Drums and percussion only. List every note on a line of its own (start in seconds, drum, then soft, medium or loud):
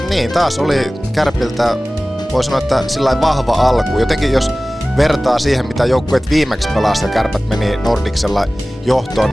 0.08 ride medium
0.28 snare soft
0.40 hi-hat pedal medium
0.40 ride medium
0.59 ride medium
0.71 ride medium
1.03 hi-hat pedal medium
1.22 snare medium
1.34 kick medium
1.34 crash medium
1.54 ride medium
1.65 hi-hat pedal medium
1.65 ride medium
1.85 ride medium
1.97 ride medium
2.17 snare soft
2.29 hi-hat pedal medium
2.29 ride medium
2.49 snare medium
2.49 ride medium
2.60 ride medium
2.80 snare medium
2.91 hi-hat pedal medium
2.91 ride medium
3.11 kick medium
3.11 ride medium
3.23 ride medium
3.55 hi-hat pedal medium
3.55 ride medium
3.86 ride medium
4.18 hi-hat pedal medium
4.18 ride medium
4.49 ride medium
4.81 hi-hat pedal medium
4.81 ride medium
5.00 kick medium
5.00 ride medium
5.12 ride medium
5.44 hi-hat pedal medium
5.64 mid tom medium
5.76 floor tom loud
5.95 floor tom medium
6.07 snare medium
6.07 hi-hat pedal medium
6.27 kick medium
6.27 crash loud
6.58 kick medium
6.70 hi-hat pedal medium
6.70 ride medium
6.89 ride soft
7.01 snare soft
7.01 ride medium
7.21 kick medium
7.32 hi-hat pedal medium
7.32 ride medium
7.52 snare loud
7.52 ride medium
7.83 snare medium
7.96 snare soft
7.96 hi-hat pedal medium
7.96 ride medium
8.15 kick medium
8.15 ride soft
8.27 snare soft
8.27 ride medium
8.47 kick medium
8.59 hi-hat pedal medium
8.59 ride medium
8.90 ride medium
9.10 snare medium
9.10 ride medium
9.22 hi-hat pedal medium
9.22 ride medium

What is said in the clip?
Niin, taas oli Kärpiltä voi sanoa, että sillä vahva alku. Jotenkin jos vertaa siihen, mitä joukkueet viimeksi pelasi ja kärpät meni Nordiksella johtoon,